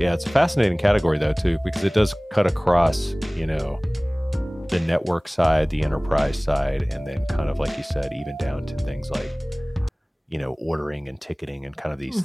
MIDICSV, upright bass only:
0, 0, Header, 1, 2, 480
1, 0, Start_track
1, 0, Tempo, 740741
1, 1611, Time_signature, 4, 2, 24, 8
1, 6406, End_track
2, 0, Start_track
2, 0, Title_t, "Upright bass"
2, 0, Program_c, 0, 32
2, 0, Note_on_c, 0, 38, 112
2, 539, Note_off_c, 0, 38, 0
2, 568, Note_on_c, 0, 40, 96
2, 643, Note_off_c, 0, 40, 0
2, 893, Note_on_c, 0, 36, 77
2, 1106, Note_off_c, 0, 36, 0
2, 1611, Note_on_c, 0, 31, 107
2, 2459, Note_off_c, 0, 31, 0
2, 2486, Note_on_c, 0, 34, 95
2, 2562, Note_off_c, 0, 34, 0
2, 2572, Note_on_c, 0, 36, 94
2, 2785, Note_off_c, 0, 36, 0
2, 2811, Note_on_c, 0, 31, 88
2, 3025, Note_off_c, 0, 31, 0
2, 3529, Note_on_c, 0, 29, 106
2, 4378, Note_off_c, 0, 29, 0
2, 4406, Note_on_c, 0, 33, 84
2, 4482, Note_off_c, 0, 33, 0
2, 4732, Note_on_c, 0, 29, 86
2, 4945, Note_off_c, 0, 29, 0
2, 5448, Note_on_c, 0, 28, 106
2, 6298, Note_off_c, 0, 28, 0
2, 6326, Note_on_c, 0, 31, 100
2, 6402, Note_off_c, 0, 31, 0
2, 6406, End_track
0, 0, End_of_file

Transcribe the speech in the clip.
yeah, it's a fascinating category though too because it does cut across, you know, the network side, the enterprise side, and then kind of like you said, even down to things like, you know, ordering and ticketing and kind of these mm-hmm.